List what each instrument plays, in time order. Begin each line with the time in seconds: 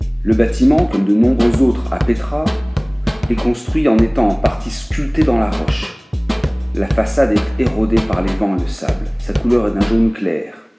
0.01 808-style bass E1, closed hi-hat
0.31 808-style bass A1, closed hi-hat
0.48 closed hi-hat
0.62 closed hi-hat
0.78 808-style bass A1, kick
0.93 cross-stick, closed hi-hat
1.09 closed hi-hat
1.23 808-style bass A1, closed hi-hat
1.39 snare
1.54 808-style bass B1, kick, closed hi-hat
1.70 closed hi-hat
1.84 closed hi-hat
2.01 808-style bass A1, kick
2.15 closed hi-hat
2.46 808-style bass B1, snare, closed hi-hat
2.76 808-style bass G1, kick, closed hi-hat
3.07 kick, snare, closed hi-hat
3.23 808-style bass F#1, kick
3.38 cross-stick, snare, closed hi-hat
3.54 closed hi-hat
3.68 808-style bass G1, closed hi-hat
3.99 808-style bass E1, kick, closed hi-hat
4.29 closed hi-hat
4.46 808-style bass F#1, kick
4.60 closed hi-hat
4.91 808-style bass E1, closed hi-hat
5.21 808-style bass A1, kick, closed hi-hat
5.52 snare, closed hi-hat
5.68 808-style bass A1, kick
5.82 cross-stick, closed hi-hat
5.99 closed hi-hat
6.13 808-style bass A1, closed hi-hat
6.29 snare
6.44 808-style bass B1, kick, closed hi-hat
6.60 closed hi-hat
6.74 closed hi-hat
6.91 808-style bass A1, kick
7.05 closed hi-hat
7.36 808-style bass B1, snare, closed hi-hat
7.66 808-style bass G1, kick, closed hi-hat
7.96 kick, snare, closed hi-hat
8.13 808-style bass F#1, kick
8.27 cross-stick, snare, closed hi-hat
8.58 808-style bass G1, closed hi-hat
8.89 808-style bass E1, kick, closed hi-hat
9.05 closed hi-hat
9.19 closed hi-hat
9.35 808-style bass F#1, kick
9.49 cross-stick, closed hi-hat
9.66 closed hi-hat
9.80 808-style bass E1, snare, closed hi-hat